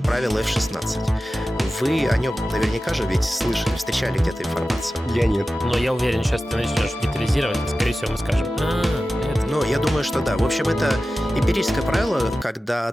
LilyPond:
<<
  \new Staff \with { instrumentName = "String section" } { \time 4/4 \key a \minor \tempo 4 = 116 << { <c' a' b''>1~ | <c' a' b''>1 | <gis' b' b''>1 | <a' d'' d'''>1 |
<a c' b''>1~ | <a c' b''>1 | } \\ { e''1~ | e''1~ | e''1 | f''1 |
e''1 | d''1 | } >> }
  \new Staff \with { instrumentName = "Alto saxophone" } { \time 4/4 \key a \minor r1 | r1 | r1 | r1 |
e'8 gis'8 a'4 a'4 e'8. r16 | e'8 gis'4. a'8 e'4 r8 | }
  \new Staff \with { instrumentName = "Analog polysynth" } { \time 4/4 \key a \minor <a c' e' b'>4. <a c' e' b'>2~ <a c' e' b'>8 | <a c' e' b'>4. r2 r8 | <gis b e' b'>4. r2 r8 | <a d' f'>4. <d' d''>2~ <d' d''>8 |
<a c' e' b'>4. <a c' e' b'>2~ <a c' e' b'>8 | <a c' e' b'>4. <a c' b'>2~ <a c' b'>8 | }
  \new Staff \with { instrumentName = "Analog synth bass" } { \clef bass \time 4/4 \key a \minor a,,16 r16 a,,16 a,,16 a,,16 r16 a,,16 a,,16 a,16 r16 a,,16 a,,16 a,,16 r16 e,16 a,,16 | a,,16 r16 a,,16 a,,16 a,,16 r16 a,,16 a,,16 a,,16 r16 a,,16 a,,16 e,16 r16 c,16 c,16 | e,16 r16 e,16 e,16 e,16 r16 e,16 e,16 e,,16 r16 e,16 e,16 e,16 r16 b,,16 e,16 | d,16 r16 d,16 d,16 d,16 r16 d,16 d,16 d,16 r16 d,16 d,16 a,,16 r16 d,,16 a,,16 |
a,,16 r16 a,,16 a,,16 a,,16 r16 a,,16 a,,16 a,16 r16 a,,16 a,,16 a,,16 r16 e,16 a,,16 | a,,16 r16 a,,16 a,,16 a,,16 r16 a,,16 a,,16 a,,16 r16 a,,16 a,,16 e,16 r16 c,16 c,16 | }
  \new DrumStaff \with { instrumentName = "Drums" } \drummode { \time 4/4 <cymc hh bd>16 hh16 hh16 hh16 <hh bd sn>16 hh16 hh16 hh16 <hh bd>16 hh16 hh16 hh16 <hh bd sn>16 hh16 hh16 hh16 | <hh bd>16 hh16 hh16 hh16 <hh bd sn>16 hh16 hh16 hh16 <hh bd>16 hh16 <hh sn>16 hh16 <hh bd sn>16 hh16 hh16 hh16 | <hh bd>16 hh16 hh16 hh16 <hh bd sn>16 hh16 hh16 hh16 <hh bd>16 hh16 hh16 hh16 <hh bd sn>16 hh16 hh16 hh16 | <hh bd>16 hh16 hh16 hh16 <hh bd sn>16 hh16 <hh bd>16 hh16 <hh bd>16 hh16 <hh sn>16 hh16 <hh bd sn>16 hh16 hh16 hh16 |
<hh bd>16 hh16 hh16 hh16 <hh bd sn>16 hh16 hh16 hh16 <hh bd>16 hh16 hh16 hh16 <hh bd sn>16 hh16 hh16 hh16 | <hh bd>16 hh16 hh16 hh16 <hh bd sn>16 hh16 hh16 hh16 <hh bd>16 hh16 <hh sn>16 hh16 <hh bd sn>16 hh16 hh16 hh16 | }
>>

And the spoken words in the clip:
правило F16. Вы о нем наверняка же ведь слышали, встречали где-то информацию. Я нет. Но я уверен, сейчас ты начнешь детализировать, и, скорее всего, мы скажем, а, это... Ну, я думаю, что да. В общем, это эмпирическое правило, когда